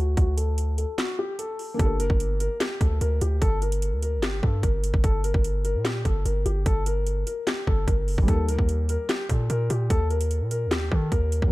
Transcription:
Already playing: D2 F#4
0.17 D2 F#4, kick, closed hi-hat
0.37 A4, closed hi-hat
0.58 closed hi-hat
0.78 A4, closed hi-hat
0.98 F#4, snare, clap, closed hi-hat
1.19 G4
1.39 A4, closed hi-hat
1.59 open hi-hat
1.74 A#3 D4
1.79 G1 G4 A4, kick, closed hi-hat
1.85 A#4
2.00 F#1 A#4, closed hi-hat
2.10 G1, kick
2.20 closed hi-hat
2.40 A#4, closed hi-hat
2.60 G4, snare, clap, closed hi-hat
2.81 D2 A4, kick, closed hi-hat
3.01 D2 A#4, closed hi-hat
3.21 D2 G4, closed hi-hat
3.42 G1 A4, kick, closed hi-hat
3.62 A#4, closed hi-hat
3.72 closed hi-hat
3.82 closed hi-hat
3.92 D2
4.03 A#4, closed hi-hat
4.18 G1
4.23 G4, snare, clap, closed hi-hat
4.43 G2 A4, kick
4.63 G1 A#4, kick, closed hi-hat
4.84 closed hi-hat
4.94 G1, kick
5.04 G1 A4, kick, closed hi-hat
5.24 A#4, closed hi-hat
5.34 G1, kick
5.44 closed hi-hat
5.65 A#4, closed hi-hat
5.75 A#2
5.85 G4, snare, clap, closed hi-hat
6.05 G1 A4, kick, closed hi-hat
6.25 G1 A#4, closed hi-hat
6.46 G1 G4, closed hi-hat
6.66 G1 A4, kick, closed hi-hat
6.86 A#4, closed hi-hat
7.07 closed hi-hat
7.27 A#4, closed hi-hat
7.47 G4, snare, clap, closed hi-hat
7.67 G1 A4, kick
7.88 G1 A#4, kick, closed hi-hat
8.08 F#1, open hi-hat
8.18 G1, kick
8.22 G3 A#3
8.28 D#2 D#4 G4 A4, kick, closed hi-hat
8.33 A#4
8.48 D2 A#4, closed hi-hat
8.59 D#2, kick
8.69 closed hi-hat
8.89 A#4, closed hi-hat
9.09 G4, snare, clap, closed hi-hat
9.29 A#2 A4, kick, closed hi-hat
9.50 A#2 A#4, closed hi-hat
9.70 A#2 G4, closed hi-hat
9.90 D#2 A4, kick, closed hi-hat
10.10 A#4, closed hi-hat
10.21 closed hi-hat
10.31 closed hi-hat
10.41 A#2
10.51 A#4, closed hi-hat
10.66 D#2
10.71 G4, snare, clap, closed hi-hat
10.92 D#3 A4, kick
11.12 D#2 A#4, kick, closed hi-hat
11.32 closed hi-hat
11.42 D#2, kick
11.47 F#3

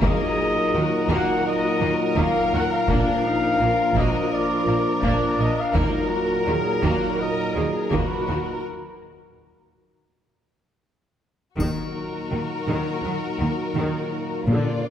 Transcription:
0.02 D#2 A#2 D#3 F#3 A#3 D#4 G#4 A#4 D#5, taiko
0.74 D#2 D#3 A#3 D#4 F#4
1.09 D#2 D#3 A#3 F#5, taiko
1.46 D#5
1.81 D#2 D#3 A#3 D#4
2.17 D#2 D#3 A#3 A#4 F5, taiko
2.53 D#2 D#3 A#3 F#4 F#5
2.72 F5
2.88 A#1 A#2 F3 A#3 D4 F5, taiko
3.26 D#4
3.59 A#1 A#2 A#3 F4
3.94 A#1 A#2 A#3 F#4 D#5, taiko
4.32 F4 D5
4.67 A#1 A#2 A#3
5.02 A#1 A#2 A#3 D4 D5, taiko
5.38 A#1 A#2 A#3 D4 D#5
5.58 F5
5.74 D#2 A#2 D#3 F#3 A#3 D#4 A#4, taiko
6.11 F#4
6.46 D#2 D#3 A#3 D#4 G#4
6.82 D#2 D#3 A#3 F#4, taiko
7.20 A#4 D#5
7.56 D#2 D#3 A#3 D#4 G#4
7.91 D#2 D#3 A#3 F#4 B4, taiko
8.27 D#2 D#3 A#3 F#4
8.47 A#4
11.58 D#2 A#2 D#3 F#3 A#3 D#4 F#4 A#4, taiko, triangle
12.31 D#2 D#3 A#3
12.67 D#2 D#3
13.03 D#2 D#3 F#3
13.40 D#2 D#3 A#3
13.75 D#2 D#3
14.46 A#1 A#2 F3 D4 F4 D5
14.51 D3

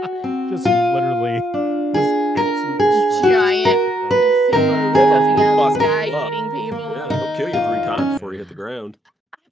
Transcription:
Already playing: F2 F#4
0.24 C4
0.65 A#2 F4
1.54 D4
1.94 A#3 G#4
2.37 A#4
2.79 G#4
3.23 D#2 F#4
3.65 A#4
4.11 B4
4.53 G#2 D#3 C4 D#4 A#4
4.95 G#4
5.37 G#4
5.75 B4
5.80 D#2 A#4
6.71 A#3
7.10 C#3 D#4
7.53 F4
7.98 C#4

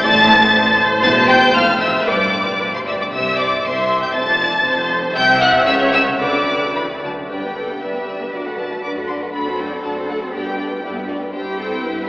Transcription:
0.03 A1 A2 D5 A5 A6
0.29 C5
1.03 E1 E2 A5 A6
1.28 G5 G6
1.54 F1 F2 F5 F6
1.80 E5 E6
2.07 G1 G2 B4 D5 D6
2.59 G1 G2 B4
2.74 C5 C6
2.87 D5 E5 E6
3.00 D5 D6
3.12 C2 C3 C5 E5 E6
3.37 D5 D6
3.64 C2 C3 C5 E5 C6
4.03 G5 G6
4.14 F1 F2 C5 A5 A6
4.40 D5
4.64 F1 F2 C5
5.14 C2 C3 E5 G5 G6
5.41 F#5 F#6
5.66 C#2 C#3 C#5 E5 E6
5.93 E5 E6
6.20 D2 D3 B4 D5 D6
6.75 E3 B5
7.02 F#3 A5
7.29 G2 G3 D4 B4 D5 G5
7.42 B3 G4 B4
7.55 G3 D4 A4 B4 D5
7.68 B3 G4 B4
7.81 G2 G3 D4 B4 D5 E5
7.95 B3 G4 B4
8.08 G3 D4 B4 D5
8.21 B3 G4 B4
8.32 F#2 F#3 D4 F#4 D5
8.46 A3 F#4 A4 F#5
8.57 F#3 D4 F#4 D5 A5
8.71 A3 F#4 A4 F#5
8.83 F#2 F#3 D4 F#4 D5 D6
8.96 A3 F#4 A4 F#5
9.07 F#3 D4 F#4 D5 C6
9.21 A3 F#4 A4 F#5
9.33 F#2 A3 D4 F#4 A4 D5 B5
9.46 C4 F#4 A4 C5
9.58 A3 D4 F#4 D5 G5
9.71 C4 F#4 A4 C5
9.84 F#2 A3 D4 F#4 D5 A5
9.96 C4 F#4 A4 C5
10.09 A3 D4 F#4 D5 F#5
10.21 C4 F#4 A4 C5
10.32 G2 B3 D4 G4 D5 G5
10.45 G3 B3 B4 G5
10.57 B3 D4 G4 D5
10.69 G3 B3 B4 G5
10.82 G2 B3 D4 E4 G4 D5
10.95 G3 B3 B4 G5
11.08 B3 D4 F#4 G4 D5
11.20 G3 B3 B4 G5
11.33 G2 D4 E4 G4 C5 G5
11.58 C4 A4
11.84 G2 B3 G4 B4

